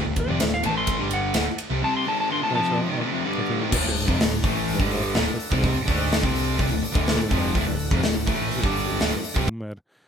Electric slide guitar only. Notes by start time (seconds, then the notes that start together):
0.20 C5
0.30 D5
0.54 F5
0.66 A5
0.77 C6
1.13 F#5
1.84 A5
1.97 C6
2.08 A5
2.20 A5
2.32 C6
2.43 A5
2.55 A5